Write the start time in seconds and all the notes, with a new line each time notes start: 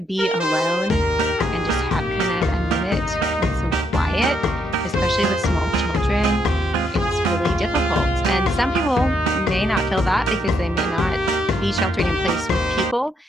0.19 A#4
0.40 D#4 G4 C5
0.90 D#2 D#4 G4 A#4, kick, closed hi-hat
1.19 A#3 D#4 G4 A#4, closed hi-hat
1.39 D2 D#4 G#4, muted clean electric guitar stroke, kick, cross-stick, closed hi-hat
1.69 C2 A#3 D#4 G4 A#4, closed hi-hat
1.90 A#1 A#3 D#4 G4, kick, closed hi-hat
2.20 A#3 D#4 G4 A#4, closed hi-hat
2.41 D2 A#3 F4, kick, cross-stick, closed hi-hat
2.71 A#3 D#4 G4 A#4, closed hi-hat
2.91 D#2 G3 A#3 D#4, kick, closed hi-hat
3.22 A#3 D#4 G4 A#4, closed hi-hat
3.42 C2, muted clean electric guitar stroke, kick, cross-stick, closed hi-hat
3.71 D2 A#3 D#4 G4 A#4, closed hi-hat
3.93 D#2 G3 A#3 D4, muted clean electric guitar stroke, kick, closed hi-hat
4.22 A#3 D#4 G4 A#4, closed hi-hat
4.43 D#2, kick, cross-stick, closed hi-hat
4.72 A#3 D#4 G4 A#4, open hi-hat
4.94 F2 F4 G#4 C5, kick, closed hi-hat
5.23 G#3 C4 F4 G#4, closed hi-hat
5.43 D#2 F4 A#4, muted clean electric guitar stroke, kick, cross-stick, closed hi-hat
5.73 D2 G#3 C4 F4 G#4, closed hi-hat
5.95 C2 C4 F4 G#4, muted clean electric guitar stroke, kick, closed hi-hat
6.23 G#3 C4 F4 G#4, closed hi-hat
6.45 D#2 G4, kick, cross-stick, closed hi-hat
6.74 G#3 C4 F4 G#4, open hi-hat
6.95 F2 C4 F4 G#4, kick, closed hi-hat
7.25 G#3 C4 F4 G#4, closed hi-hat
7.45 D#2, muted clean electric guitar stroke, kick, cross-stick, closed hi-hat
7.75 D2 G#3 C4 F4 G#4, closed hi-hat
7.96 C2, muted clean electric guitar stroke, kick, closed hi-hat
8.24 G#3 C4 F4 G4 G#4, closed hi-hat
8.46 D2 G#3 C4 F4, kick, cross-stick, closed hi-hat
8.75 G#3 C4 F4 G#4, open hi-hat
8.97 D#2 G3 A#3 D#4, kick, closed hi-hat
9.26 A#3 D#4 G4 A#4, closed hi-hat
9.47 C2 A#3 D#4 G4, muted clean electric guitar stroke, kick, cross-stick, closed hi-hat
9.77 A#3 D#4 G4 A#4, closed hi-hat
9.98 A#1 D#4 G4 A#4, muted clean electric guitar stroke, kick, closed hi-hat
10.26 A#3 D#4 G4 A#4, closed hi-hat
10.48 D2, kick, cross-stick, closed hi-hat
10.77 A#3 D#4 G4 G#4 A#4, closed hi-hat
10.98 D#2 A#3 D#4 G4, kick, closed hi-hat
11.27 A#3 D#4 G4 A#4, closed hi-hat
11.48 G2 A#3 F4, muted clean electric guitar stroke, kick, cross-stick, closed hi-hat
11.78 F2 A#3 D#4 G4 A#4, closed hi-hat
11.99 D#2 A#3 D#4 G4, muted clean electric guitar stroke, kick, closed hi-hat
12.28 A#3 D#4 G4 A#4, closed hi-hat
12.49 D#2 D#4 G4 C5, kick, cross-stick, closed hi-hat
12.78 A#3 D#4 G4 A#4, closed hi-hat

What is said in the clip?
be alone and just have kind of a minute and some quiet, especially with small children. It's really difficult. And some people may not feel that because they may not be sheltering in place with people,